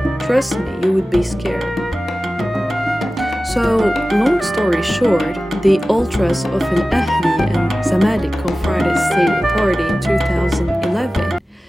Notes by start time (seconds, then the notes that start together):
Already playing: C2 D5
0.05 D#3 D#4, high bongo
0.20 D#5, high bongo, high conga, high timbale
0.35 G3 G4 C5, high bongo, high conga
0.51 A#4, high bongo, high conga, high timbale, low timbale
0.67 F2 F4 F5
0.83 high bongo, high conga, high timbale
0.98 C2 A3 A4, high bongo, high conga
1.13 A#1, high bongo, low bongo, high conga, high timbale, low timbale
1.30 D4 D5, high bongo, high conga
1.45 D3 D4 A#4, high bongo, high conga, high timbale
1.61 high bongo, high conga, high timbale
1.77 F3 F4, high bongo, high conga, low timbale
1.92 F2 D4 D5 F5, high conga, high timbale
2.08 high bongo, high conga
2.23 F3 F4, high bongo, high conga, high timbale
2.38 A1 D#5, high bongo, low bongo, high conga, high timbale, low timbale
2.54 C3 C4, high bongo, high conga
2.70 F5, high bongo, high conga, high timbale
2.86 D#3 D#4, high bongo, high conga
3.01 high bongo, high conga, high timbale
3.17 D2 D4 D5 F#5, high timbale
3.33 high bongo, high conga
3.48 A1 F#3 F#4, high bongo, high conga
3.63 G1 D#5, high bongo, low bongo, high conga, low timbale
3.79 D4 D5 F5, high bongo, high conga, low timbale
3.95 D3 D4 D5, high bongo, high conga
4.10 F3 F4 G4 G5, high bongo, high conga, high timbale
4.25 F5, high bongo, high conga, high timbale
4.40 D2 F3 F4 G4 D5, high conga
4.58 high bongo, high conga, high timbale
4.71 F3 F4 G4 D5, high bongo, high conga, high timbale
4.89 G1, high bongo, low bongo, high conga
5.03 D3 D4 D5 F5, high bongo, high conga, high timbale
5.20 high bongo, high conga, high timbale
5.36 F3 F4 G4, high bongo, high conga
5.51 high bongo, high conga, high timbale
5.66 D2 D3 D4 D5, high conga
5.83 high bongo, high conga, high timbale
5.98 D2 F3 F4 G4, high bongo, high conga
6.13 C2, high bongo, low bongo, high conga, high timbale
6.29 C3 C4 C5, high bongo, high conga, high timbale
6.45 C3 C4 C5, high bongo, high conga
6.60 D#3 D#4 G4 D#5, high bongo, high conga, high timbale
6.76 high bongo, high conga, high timbale
6.91 D#2 D#3 D#4 G4 G5, high conga
7.07 A#5, high bongo, high conga, high timbale
7.23 D#3 D#4 G4 A5, high bongo, high conga, high timbale
7.39 G#1 G5, high bongo, low bongo, high conga, low timbale
7.54 B2 B3 B4 F5, high bongo, high conga, high timbale
7.70 D#5, high bongo, high conga, high timbale
7.85 D#3 D#4 F#4, high bongo, high conga
8.01 high bongo, high conga, high timbale
8.17 C#2 C#3 C#4 C#5, high conga
8.33 high bongo, high conga, high timbale
8.48 C#2 F3 F4 G#4, high bongo, high conga
8.62 D#2 D#5, high bongo, high conga, high timbale, low timbale
8.79 D#3 D#4 D#5 F5, low bongo, high conga, high timbale
8.95 D#3 D#4 D#5, high bongo, high conga
9.10 G3 G4 A#4 G5, high bongo, high conga, high timbale
9.27 F5, high bongo, high conga, high timbale
9.42 A#1 G3 G4 A#4 D5, high conga
9.58 high bongo, high conga, high timbale
9.73 G3 G4 A#4 D5, high bongo, high conga, high timbale
9.89 C2, high bongo, low bongo, high conga, low timbale
10.04 E3 E4 E5, high bongo, high conga, high timbale
10.20 high bongo, high conga, high timbale
10.36 G3 G4 A#4, high bongo, high conga
10.52 high bongo, high conga, high timbale
10.68 G2 E3 E4 E5, high conga
10.83 high bongo, high conga, high timbale
11.00 G3 G4 A#4, high bongo, high conga
11.15 F2 D5, high bongo, low bongo, high conga, high timbale
11.31 F3 F4 F5, high bongo, high timbale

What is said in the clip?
trust me, you would be scared. So, long story short, the ultras of Al Ahli and Zamalek confronted state authority in 2011.